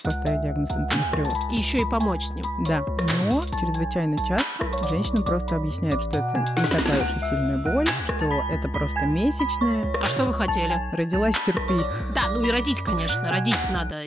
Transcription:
0.05 808-style bass C#2, synth bell F#5 F#6, closed hi-hat
0.10 closed hi-hat
0.26 synth bell E5 E6, closed hi-hat
0.70 808-style bass C#2, synth bell F#5 F#6, closed hi-hat
0.92 808-style bass C#3, synth bell G#5 G#6, clap, closed hi-hat
1.03 808-style bass C#2
1.13 808-style bass C#2, cross-stick
1.25 synth bell A5 A6, closed hi-hat
1.30 closed hi-hat
1.35 synth bell B5 B6, closed hi-hat
1.41 closed hi-hat
1.57 808-style bass C#2, closed hi-hat
1.68 closed hi-hat
1.78 808-style bass C#2, synth bell B5 B6, closed hi-hat
2.00 synth bell G#5 G#6, closed hi-hat
2.43 synth bell B5 B6, closed hi-hat
2.65 synth bell C#5 C#6, closed hi-hat
2.87 808-style bass C#2
2.99 synth bell C#5 C#6, cross-stick, closed hi-hat
3.09 808-style bass C#3, clap
3.20 808-style bass G#2
3.31 808-style bass C#2, open hi-hat
3.42 closed hi-hat
3.47 closed hi-hat
3.52 808-style bass B1, synth bell A5 A6, closed hi-hat
3.58 closed hi-hat
3.74 synth bell G#5 G#6, closed hi-hat
4.17 808-style bass B1, synth bell A5 A6, closed hi-hat
4.39 synth bell B5 B6, clap, closed hi-hat
4.61 808-style bass B1, cross-stick
4.73 synth bell C#5 C#6, closed hi-hat
4.78 closed hi-hat
4.83 synth bell D5 D6, closed hi-hat
4.89 closed hi-hat
4.94 808-style bass B2
5.04 808-style bass B1, closed hi-hat
5.16 closed hi-hat
5.26 808-style bass B1, synth bell D5 D6, closed hi-hat
5.48 synth bell B5 B6, closed hi-hat
5.70 808-style bass F#2
5.91 808-style bass A1, synth bell D5 D6, closed hi-hat
6.13 808-style bass B2, synth bell F#5 F#6, closed hi-hat
6.35 808-style bass B2, synth bell G#5 G#6
6.47 closed hi-hat
6.57 synth bell F#5 F#6, snare
6.64 snare
6.68 808-style bass D2, snare
6.78 808-style bass B1, snare, closed hi-hat
6.86 snare
6.90 snare, closed hi-hat
6.95 closed hi-hat
7.00 808-style bass C#2, synth bell F#5 F#6, crash
7.22 synth bell E5 E6
7.65 808-style bass C#2, synth bell F#5 F#6
7.87 808-style bass C#3, synth bell G#5 G#6, clap
7.99 808-style bass C#2
8.09 808-style bass C#2, cross-stick
8.21 synth bell A5 A6
8.31 synth bell B5 B6
8.52 808-style bass C#2
8.74 808-style bass C#2, synth bell B5 B6
8.96 synth bell G#5 G#6
9.39 synth bell B5 B6
9.61 synth bell C#5 C#6
9.83 808-style bass C#2
9.94 synth bell C#5 C#6, cross-stick
10.05 808-style bass C#3, clap
10.16 808-style bass G#2
10.26 808-style bass C#2
10.48 808-style bass B1, synth bell A5 A6
10.70 synth bell G#5 G#6
11.13 808-style bass B1, synth bell A5 A6
11.35 synth bell B5 B6, clap
11.57 808-style bass B1, cross-stick
11.68 synth bell C#5 C#6
11.78 synth bell D5 D6
11.90 808-style bass B2
12.00 808-style bass B1
12.22 808-style bass B1, synth bell D5 D6
12.44 synth bell B5 B6
12.65 808-style bass F#2
12.87 808-style bass A1, synth bell D5 D6
13.09 808-style bass B2, synth bell F#5 F#6
13.31 808-style bass B2, synth bell G#5 G#6
13.52 808-style bass D2, synth bell F#5 F#6, clap
13.64 808-style bass B1
13.74 808-style bass B1

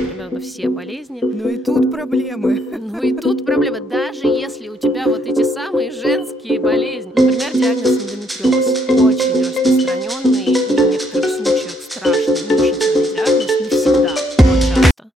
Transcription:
0.32 synth stab C4 F#4 A4 B4
0.63 synth stab C4 F#4 A4 B4
1.22 synth stab C4 F#4 A4 B4, claves
1.45 synth stab C4 F#4 A4 B4
1.67 synth stab C4 F#4 A4 B4
1.75 synth stab C4 F#4 A4 B4
2.12 synth stab C4 F#4 A4 B4
2.43 synth stab C4 F#4 A4 B4
2.57 claves
3.02 synth stab C4 F#4 A4 B4
3.25 synth stab C4 F#4 A4 B4, claves
3.47 synth stab D4 F#4 A4 C5
3.56 synth stab D4 F#4 A4 C5
3.93 synth stab D4 F#4 A4 C5
4.24 synth stab D4 F#4 A4 C5
4.83 synth stab D4 F#4 A4 C5, claves
5.05 synth stab D4 F#4 A4 C5
5.28 synth stab D4 F#4 A4 C5
5.36 synth stab D4 F#4 A4 C5
5.73 synth stab D4 F#4 A4 C5
6.04 synth stab D4 F#4 A4 C5
6.18 claves
6.49 synth stab D4 F#4 A4 C5
6.63 synth stab D4 F#4 A4 C5
6.72 synth stab D4 F#4 A4 C5
6.86 claves
7.17 synth stab C4 F#4 A4 B4, synth pluck C5, shekere
7.31 shekere
7.40 shekere
7.54 synth stab C4 F#4 A4 B4, shekere
7.62 synth pluck B4, shekere
7.77 shekere
7.84 synth stab C4 F#4 A4 B4, shekere
7.99 shekere
8.08 shekere
8.21 shekere
8.29 shekere
8.44 synth stab C4 F#4 A4 B4, claves, shekere
8.52 synth pluck C5, shekere
8.66 synth stab C4 F#4 A4 B4, shekere
8.75 shekere
8.89 synth stab C4 F#4 A4 B4, synth pluck C5, shekere
8.97 synth stab C4 F#4 A4 B4, shekere
9.11 shekere
9.20 synth pluck C5, shekere
9.34 synth stab C4 F#4 A4 B4, shekere
9.43 shekere
9.56 synth pluck C5, shekere
9.65 synth stab C4 F#4 A4 B4, shekere
9.79 claves, shekere
9.87 synth pluck C5, shekere
10.01 shekere
10.10 shekere
10.24 synth stab C4 F#4 A4 B4, shekere
10.33 shekere
10.47 synth stab C4 F#4 A4 B4, claves, shekere
10.54 synth pluck B4, shekere
10.69 synth stab D4 F#4 A4 C5, shekere
10.78 synth stab D4 F#4 A4 C5, synth pluck A4, shekere
10.91 shekere
10.99 shekere
11.14 synth stab D4 F#4 A4 C5, shekere
11.22 synth pluck F#4, shekere
11.37 shekere
11.45 synth stab D4 F#4 A4 C5, shekere
11.60 shekere
11.68 shekere
11.82 shekere
11.90 shekere
12.05 synth stab D4 F#4 A4 C5, claves, shekere
12.13 synth pluck A4, shekere
12.27 synth stab D4 F#4 A4 C5, shekere
12.36 shekere
12.49 synth stab D4 F#4 A4 C5, synth pluck A4, shekere
12.58 synth stab D4 F#4 A4 C5, shekere
12.73 shekere
12.81 synth pluck A4, shekere
12.95 synth stab D4 F#4 A4 C5, shekere
13.04 shekere
13.17 synth pluck A4, shekere
13.26 synth stab D4 F#4 A4 C5, shekere
13.40 claves, shekere
13.48 synth pluck A4, shekere
13.63 shekere
13.71 synth stab D4 F#4 A4 C5, shekere
13.85 synth stab D4 F#4 A4 C5, shekere
13.94 synth stab D4 F#4 A4 C5, shekere
14.08 claves, shekere
14.16 synth pluck D5, shekere
14.30 shekere
14.39 fm bass A1, synth stab C4 F#4 A4 B4, synth pluck C5, kick, closed hi-hat, crash, shekere
14.53 shekere
14.61 open hi-hat, shekere
14.75 synth stab C4 F#4 A4 B4, closed hi-hat, shekere
14.84 synth pluck B4, kick, clap, shekere

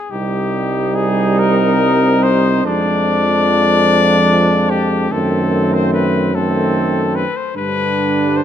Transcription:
Already playing: cornet G#4
0.11 tuba C2, trombone G3, euphonium C4, flugelhorn D#4, cornet G4
0.95 cornet G#4
1.39 cornet A#4
2.23 cornet C5
2.65 tuba F2, trombone F3, euphonium G#3, flugelhorn D4, cornet D5
4.70 cornet G4
5.10 tuba F#2, trombone D#3, euphonium A3, flugelhorn C4, cornet A4
5.74 cornet C5
5.94 cornet B4
6.34 trombone D#3, euphonium A3, flugelhorn C4, cornet A4
7.15 cornet B4
7.37 cornet C5
7.55 tuba G2, trombone D3, euphonium G3, flugelhorn D4, cornet B4
8.37 cornet C5

